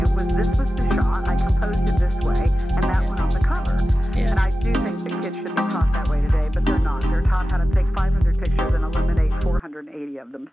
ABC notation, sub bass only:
X:1
M:4/4
L:1/8
Q:"Swing 16ths" 1/4=125
K:Fm
V:1 name="Sub bass" clef=bass
z F,,, z F,,, z F,,, z F,,, | z F,,, z F,,, z F,,, z F,,, | z F,,, z F,,, z4 | z F,,, z F,,, z F,,, z F,,, |
z F,,, z F,,, z F,,, z F,,, |]